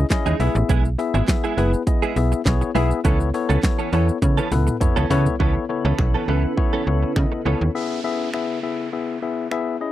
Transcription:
0.10 tine electric piano C#4 E4 G#4 D#5, muted clean electric guitar stroke, kick, snare, clap, closed hi-hat, shaker
0.26 fm bass D#2, clean electric guitar E3 G#3 D#4 G#4, shaker
0.40 fm bass B1, clean electric guitar G#3 B3 E4 G#4, tine electric piano B3 E4 G#4 E5, open hi-hat, shaker
0.55 fm bass A1, muted clean electric guitar stroke, shaker
0.69 fm bass B1, clean electric guitar G#3 B3 E4 G#4, kick, closed hi-hat, shaker
0.85 muted clean electric guitar stroke, shaker
0.98 tine electric piano B3 E4 G#4 E5, muted clean electric guitar stroke, open hi-hat, shaker
1.14 fm bass G#1, clean electric guitar G#3 B3 E4 G#4, shaker
1.28 tine electric piano B3 E4 G#4 E5, muted clean electric guitar stroke, kick, snare, clap, closed hi-hat, shaker
1.44 clean electric guitar G#3 B3 E4 G#4, shaker
1.57 fm bass F#1, clean electric guitar G#3 B3 E4 G#4, tine electric piano B3 E4 G#4 B4, open hi-hat, shaker
1.73 muted clean electric guitar stroke, shaker
1.86 tine electric piano B3 E4 G#4 D#5, muted clean electric guitar stroke, kick, closed hi-hat, shaker
2.02 clean electric guitar G#3 B3 E4 G#4, shaker
2.16 fm bass B1, tine electric piano B3 E4 G#4 E5, open hi-hat, shaker
2.32 muted clean electric guitar stroke, shaker
2.45 fm bass B1, tine electric piano B3 E4 G#4 C#5, kick, snare, clap, closed hi-hat, shaker
2.61 muted clean electric guitar stroke, shaker
2.75 fm bass B1, clean electric guitar G#3 B3 E4 G#4, tine electric piano B3 E4 G#4 E5, open hi-hat, shaker
2.91 muted clean electric guitar stroke, shaker
3.04 fm bass C#2, clean electric guitar E3 B3 C#4 A4, tine electric piano B3 E4 A4 C#5, kick, closed hi-hat, shaker
3.20 muted clean electric guitar stroke, shaker
3.34 tine electric piano B3 E4 A4 C#5, muted clean electric guitar stroke, open hi-hat, shaker
3.49 fm bass C#2, clean electric guitar E3 B3 C#4 A4, shaker
3.63 tine electric piano B3 E4 A4 C#5, muted clean electric guitar stroke, kick, snare, clap, closed hi-hat, shaker
3.79 clean electric guitar E3 B3 C#4 A4, shaker
3.92 fm bass E2, clean electric guitar E3 B3 C#4 A4, tine electric piano B3 E4 A4 C#5, open hi-hat, shaker
4.08 muted clean electric guitar stroke, shaker
4.22 fm bass C#3, tine electric piano B3 E4 A4 C#5, muted clean electric guitar stroke, kick, closed hi-hat, high tom, shaker
4.37 clean electric guitar E3 B3 C#4 A4, shaker
4.51 fm bass C#2, tine electric piano B3 E4 A4 B4, muted clean electric guitar stroke, open hi-hat, mid tom, shaker
4.67 muted clean electric guitar stroke, mid tom, shaker
4.81 fm bass C#2, tine electric piano B3 E4 A4 C#5, muted clean electric guitar stroke, kick, closed hi-hat, mid tom, shaker
4.96 fm bass C#2, clean electric guitar E3 B3 C#4 A4, shaker
5.10 fm bass C#3, clean electric guitar E3 B3 C#4 A4, tine electric piano B3 E4 A4 C#5, floor tom, open hi-hat, shaker
5.26 muted clean electric guitar stroke, floor tom, shaker
5.40 fm bass C#2, ambient pad C#3 C#4 E4 A4 B4, clean electric guitar E3 B3 C#4 A4, tine electric piano B3 E4 A4 C#5, kick
5.56 muted clean electric guitar stroke
5.69 tine electric piano B3 E4 A4 C#5, muted clean electric guitar stroke
5.85 fm bass C#2, clean electric guitar E3 B3 C#4 A4
5.98 fm bass B1, tine electric piano B3 E4 A4 C#5, finger snap, muted clean electric guitar stroke, kick
6.14 clean electric guitar E3 B3 C#4 A4
6.28 fm bass C#2, clean electric guitar E3 B3 C#4 A4, tine electric piano B3 E4 A4 B4
6.44 muted clean electric guitar stroke
6.57 tine electric piano B3 E4 A4 C#5, muted clean electric guitar stroke, kick
6.73 clean electric guitar E3 B3 C#4 A4
6.87 fm bass C#2, tine electric piano B3 E4 A4 C#5, muted clean electric guitar stroke
7.03 muted clean electric guitar stroke
7.16 fm bass C#3, tine electric piano B3 E4 A4 D#5, finger snap, kick
7.32 muted clean electric guitar stroke
7.45 fm bass C#2, clean electric guitar E3 B3 C#4 A4, tine electric piano B3 E4 A4 C#5
7.61 fm bass D#2, muted clean electric guitar stroke
7.75 tine electric piano B3 E4 G#4 E5, downlifter
8.04 tine electric piano B3 E4 G#4 E5
8.34 tine electric piano B3 E4 G#4 E5, finger snap
8.63 tine electric piano B3 E4 G#4 E5
8.93 tine electric piano B3 E4 G#4 E5
9.22 tine electric piano B3 E4 G#4 E5
9.51 tine electric piano B3 E4 G#4 E5, finger snap
9.81 tine electric piano C#4 E4 G#4 D#5

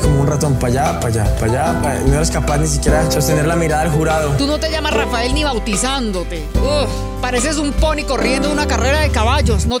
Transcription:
0.02 sub bass E2, grand piano E3 G3 B3 E4 B4, string section E3 B3 G4 E5, nylon-string guitar B4, kick, closed hi-hat
0.45 closed hi-hat
0.85 cross-stick, closed hi-hat
1.25 kick, closed hi-hat
1.66 grand piano G3 B3 E4 B4, closed hi-hat
2.06 sub bass B1, kick, closed hi-hat
2.47 cross-stick, closed hi-hat
2.67 closed hi-hat
2.87 sub bass C2, grand piano C3 G3 C4 E4 C5, string section C3 C4, kick, closed hi-hat
3.28 nylon-string guitar C5, closed hi-hat
3.52 nylon-string guitar C5
3.70 closed hi-hat
3.92 nylon-string guitar A4
4.09 cross-stick, closed hi-hat
4.50 closed hi-hat
4.91 grand piano G3 C4 E4 E5, nylon-string guitar B4, closed hi-hat
5.32 sub bass G1, kick, closed hi-hat
5.73 cross-stick, closed hi-hat
5.93 closed hi-hat
6.05 nylon-string guitar A4
6.13 closed hi-hat
6.55 sub bass G1, grand piano G2 G3 C4 D4 C5, string section G3 C5 D5, nylon-string guitar C5, kick, closed hi-hat
6.96 closed hi-hat
7.37 cross-stick, closed hi-hat
7.78 kick, closed hi-hat
8.18 grand piano G3 C4 D4 E4, snare
8.41 snare
8.61 sub bass D2
8.82 high tom
9.02 mid tom
9.44 floor tom
9.64 floor tom

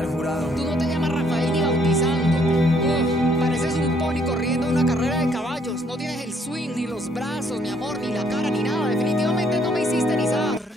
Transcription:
Already playing: cello section E2, ambient pad E3 B3 G4 B4 G5, synth drone G#3 D#4
5.34 cello section B2, synth drone G#3 D#4
6.24 ambient pad F#4
6.58 ambient pad F#5

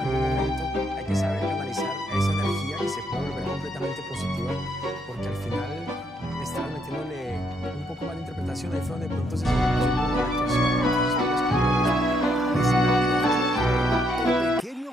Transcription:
Already playing: violin section G5
0.03 double bass section C2, cello section C3
0.38 viola section G3 D#4, violin section G4 C5
0.74 viola section G3 D#4, violin section G4 C5
1.07 double bass section G1, cello section G2, violin section E5
1.41 viola section G3 E4, violin section G4 B4 G5
1.76 viola section G3 E4, violin section G4 B4 B5
2.09 double bass section G1, cello section G2, violin section D6
2.43 viola section G3 F4, violin section G4 B4 C#6
2.78 viola section G3 F4, violin section G4 B4 B5
3.11 double bass section F#1, timpani F#2, cello section F#2, violin section F#5
3.46 viola section C#4 F#4, violin section A#4 C#5 A#5
3.80 viola section C#4 F#4, violin section A#4 C#5 A#5
4.14 double bass section F#1, cello section F#2, violin section C#6
4.48 viola section C#4 F#4, violin section A#4 C#5 B5
4.83 viola section C#4 F#4, violin section A#4 C#5 A#5
5.16 double bass section G1, cello section G2, violin section D5
5.51 viola section B3 D4, violin section B4 D5 F#5
5.86 viola section B3 D4, violin section B4 D5 G5
6.20 double bass section E1, cello section E2, violin section B5
6.54 viola section C#4 E4, violin section G4 C#5 A5
6.92 viola section C#4 E4, violin section G4 C#5 G5
7.27 double bass section F#1, timpani F#2, cello section F#2, violin section F#5
7.35 timpani F#2
7.42 timpani F#2
7.51 timpani F#2
7.59 timpani F#2
7.63 timpani F#2, viola section C#4, violin section A#4 C#5
7.75 timpani F#2
7.83 timpani F#2
7.92 timpani F#2
8.00 timpani F#2, viola section C#4, violin section A#4 C#5
8.08 timpani F#2
8.16 timpani F#2
8.23 timpani F#2
8.31 timpani F#2
8.36 double bass section F#1, cello section F#2, timpani F#2
8.45 timpani F#2
8.52 timpani F#2
8.61 timpani F#2
8.69 timpani F#2, viola section C#4
8.74 timpani F#2, violin section A#4 C#5
8.85 timpani F#2
8.94 timpani F#2
9.02 timpani F#2
9.10 timpani F#2, viola section C#4, violin section A#4 C#5
9.18 timpani F#2
9.26 timpani F#2
9.33 timpani F#2
9.44 double bass section B1, cello section B2, timpani B2, french horn section B3 D4, trumpet F#4, oboe D5, flute section F#5, violin section F#5, concert bass drum, crash
9.78 viola section B3 D4, violin section F#4 B4, oboe D5
9.97 trumpet A4, violin section A5, flute section A5
10.14 viola section B3 D4, violin section F#4 B4 B5, trumpet B4, flute section B5
10.31 trumpet D5, violin section D6, flute section D6
10.48 double bass section B1, cello section B2, trumpet C#5, violin section C#6, flute section C#6
10.83 viola section B3 D4, violin section F#4 B4 B5, trumpet B4, oboe E5, flute section B5
11.18 viola section B3 D4, trumpet F#4, violin section F#4 B4 F#5, oboe D5, flute section F#5
11.51 double bass section B1, timpani B2, cello section B2, french horn section B3 D4, trumpet G#4, oboe C#5, flute section G#5, violin section G#5
11.85 viola section B3 D4, trumpet E4, violin section F4 B4 E5, flute section E5
12.21 viola section B3 D4, trumpet D4, violin section F4 B4 D5, oboe B4, flute section D5
12.54 double bass section B1, cello section B2, timpani B2, trumpet F#4, oboe D5, flute section F#5, violin section F#5
12.88 viola section B3 D4, violin section F#4 B4, oboe D5
13.23 viola section B3 D4, violin section F#4 B4 A5, trumpet A4, oboe C#5, flute section A5
13.56 double bass section B1, cello section B2, french horn section B3 E4, trumpet G4, oboe B4, flute section G5, violin section G5
13.91 viola section B3 E4, violin section E4 B4
14.07 trumpet F#4, flute section F#5, violin section F#5
14.25 viola section B3 E4, trumpet E4, violin section E4 B4 E5, flute section E5

